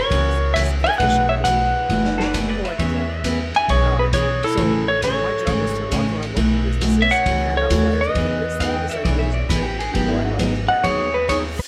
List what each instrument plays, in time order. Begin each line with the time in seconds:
Already playing: clarinet A#4, electric slide guitar C#5
0.10 upright bass C#2, steel-string acoustic guitar C#3 E3 A#3 C#4 F#4, kick, ride
0.54 steel-string acoustic guitar C#3 E3 A#3 C#4 F#4, clarinet C#5, electric slide guitar E5, kick, hi-hat pedal, ride
0.84 clarinet E5, electric slide guitar G#5, ride
0.98 upright bass B1, steel-string acoustic guitar B2 E3 A3 E4 F#4, clarinet B4, electric slide guitar F#5, kick, ride
1.29 clarinet C#5, electric slide guitar E5
1.44 steel-string acoustic guitar B2 E3 A3 E4 F#4, clarinet B4, electric slide guitar F#5, kick, hi-hat pedal, ride
1.89 upright bass F#1, steel-string acoustic guitar B2 E3 A3 E4 F#4, kick, ride
2.04 snare
2.18 pedal steel guitar B4 D5, snare
2.34 steel-string acoustic guitar B2 E3 A3 E4 F#4, pedal steel guitar B4 D5, kick, hi-hat pedal, ride
2.49 pedal steel guitar B4 D5
2.64 pedal steel guitar B4 E5, ride
2.78 upright bass E2, steel-string acoustic guitar E3 B3 C#4 G#4, pedal steel guitar C#5 E5, kick, ride
2.94 pedal steel guitar C#5 E5
3.09 pedal steel guitar E5
3.24 steel-string acoustic guitar E3 B3 C#4 G#4, kick, hi-hat pedal, ride
3.54 clarinet E5, electric slide guitar G#5, ride
3.68 upright bass B1, steel-string acoustic guitar E3 B3 C#4 G#4, clarinet G#4, electric slide guitar C#5, kick, ride
3.99 clarinet G#4, electric slide guitar B4
4.13 steel-string acoustic guitar E3 B3 C#4 G#4, clarinet G#4, electric slide guitar C#5, kick, hi-hat pedal, ride
4.43 clarinet E4, electric slide guitar A4, ride
4.57 upright bass A1, steel-string acoustic guitar C#3 E3 A3 C#4 G#4, kick, ride
4.88 clarinet A4, electric slide guitar C#5
5.02 steel-string acoustic guitar C#3 E3 A3 C#4 G#4, clarinet A4, electric slide guitar C#5, kick, hi-hat pedal, ride
5.46 upright bass G#1, steel-string acoustic guitar C#3 E3 A3 C#4 G#4, kick, ride
5.91 upright bass A1, steel-string acoustic guitar C#3 E3 A3 C#4 G#4, kick, hi-hat pedal, ride
6.22 ride
6.36 upright bass B1, steel-string acoustic guitar B2 E3 A3 E4 F#4, kick, ride
6.81 steel-string acoustic guitar B2 E3 A3 E4 F#4, kick, hi-hat pedal, ride
7.02 clarinet C#5, electric slide guitar E5
7.11 clarinet C#5, electric slide guitar F#5, ride
7.25 upright bass C#2, steel-string acoustic guitar B2 E3 A3 E4 F#4, kick, ride
7.56 clarinet A4, electric slide guitar C#5
7.70 upright bass D#2, steel-string acoustic guitar B2 E3 A3 E4 F#4, kick, hi-hat pedal, ride
8.01 clarinet B4, electric slide guitar D#5
8.15 upright bass E2, steel-string acoustic guitar E3 B3 D#4 G#4, kick, ride
8.60 steel-string acoustic guitar E3 B3 D#4 G#4, pedal steel guitar G5, kick, hi-hat pedal, ride
8.90 pedal steel guitar E5, ride
8.97 clarinet A4, electric slide guitar C#5
9.04 upright bass B1, steel-string acoustic guitar E3 B3 D#4 G#4, pedal steel guitar D5, kick, ride
9.19 pedal steel guitar E5
9.34 pedal steel guitar D5
9.49 upright bass A1, steel-string acoustic guitar E3 B3 D#4 G#4, pedal steel guitar B4, kick, hi-hat pedal, ride
9.63 pedal steel guitar G4
9.79 pedal steel guitar G#4, ride
9.94 upright bass G#1, steel-string acoustic guitar D#3 F#3 B3 D#4 G#4, pedal steel guitar G4, kick, ride
10.09 pedal steel guitar E4
10.24 honky-tonk piano G#3 B3 D#4 F#4, pedal steel guitar D#4
10.39 steel-string acoustic guitar D#3 F#3 B3 D#4 G#4, kick, hi-hat pedal, ride
10.68 clarinet D#5, electric slide guitar F#5
10.83 upright bass D#2, steel-string acoustic guitar D#3 F#3 B3 D#4 G#4, clarinet G#4, electric slide guitar C#5, kick, ride
11.14 clarinet G#4, electric slide guitar B4
11.28 steel-string acoustic guitar D#3 F#3 B3 D#4 G#4, clarinet G#4, electric slide guitar C#5, kick, hi-hat pedal, ride
11.58 clarinet G#4